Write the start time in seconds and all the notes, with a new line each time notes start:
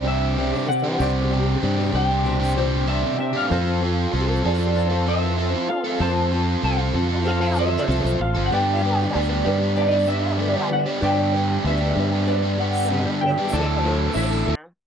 Already playing: C2 G4 C5 D5 D6
0.05 G3 C4 D4 G4 E5
0.36 C3 G3 C4 D4 G4
0.52 C4 D4 G4
0.67 C4 D4 G4 F#5, muted overdriven electric guitar stroke
0.84 C4 D4 G4
0.98 C2 C3 G3 C4 D4 G4 C5 D5
1.03 G4
1.29 G3 C4 D4 G4
1.34 G4
1.62 G2 C3 G3 C4 D4 G4
1.77 C4 D4 G4
1.93 C2 G3 C4 D4 G4 G5
2.09 C4 D4 G4
2.24 C3 G3 C4 D4 G4
2.40 C4 D4 G4
2.56 G3 C4 D4 G4 C5
2.87 C3 G3 C4 D4 G4 E5
3.03 C4 D4 G4
3.18 C4 D4 G4 E5, muted overdriven electric guitar stroke
3.33 C4 D4 G4 F5
3.49 F2 F3 C4 F4 A4 C5 C6
3.81 F3 C4 F4 A4
4.12 C2 F3 C4 F4 A4
4.27 C4 F4 A4
4.43 F2 F3 C4 F4 A4 D5
4.59 C4 F4 A4
4.74 F3 C4 F4 A4
4.90 C4 F4 A4
5.06 F3 C4 F4 A4 E5
5.37 F3 C4 F4 A4
5.54 C4 F4 A4
5.69 C4 F4 A4 F5, muted overdriven electric guitar stroke
5.84 C4 F4 A4
5.99 F2 F3 C4 F4 A4 C5 A5
6.30 F3 C4 F4 A4
6.62 C2 F3 C4 F4 A4 F5
6.78 C4 F4 A4
6.94 F2 F3 C4 F4 A4
7.09 C4 F4 A4
7.24 F3 C4 F4 A4 F5
7.41 C4 F4 A4
7.56 F3 C4 F4 A4 E5
7.88 C2 F3 C4 F4 A4
8.04 B1 C4 F4 A4
8.19 A1 C4 F4 A4 F5, muted overdriven electric guitar stroke
8.35 G1 C4 F4 A4
8.46 F#5
8.50 G2 D3 G3 B3 D4 G4 B4 D5 G5 B5
8.82 G3 B3 D4 G4
9.13 D2 G2 D3 G3 B3 D4 G4 D5
9.29 G3 B3 D4 G4
9.44 G2 G3 B3 D4 G4
9.59 G3 B3 D4 G4
9.75 G2 D3 G3 B3 D4 G4 D5
9.91 G3 B3 D4 G4
10.07 G3 B3 D4 G4 E5
10.38 G2 D3 G3 B3 D4 G4
10.54 G3 B3 D4 G4
10.71 G3 B3 D4 G4 F#5, muted overdriven electric guitar stroke
10.86 G3 B3 D4 G4
11.00 G2 D3 G3 B3 D4 G4 B4 D5 E5
11.04 G5
11.33 G3 B3 D4 G4
11.64 D2 G2 D3 G3 B3 D4 G4 E5
11.80 G3 B3 D4 G4
11.96 G2 G3 B3 D4 G4
12.11 G3 B3 D4 G4
12.27 G2 D3 G3 B3 D4 G4 D5
12.43 G3 B3 D4 G4
12.58 G3 B3 D4 G4 F#5
12.89 G2 D3 G3 B3 D4 G4
13.06 G3 B3 D4 G4
13.20 G3 B3 D4 G4 G5, muted overdriven electric guitar stroke
13.38 G3 B3 D4 G4
13.50 D2 D3 E4 A4 D5 A5 D6
13.54 A3 E4 A4
13.84 D3 A3 E4 A4
14.14 A1 D3 A3 E4 A4 E5
14.30 A3 E4 A4
14.46 D2 D3 A3 E4 A4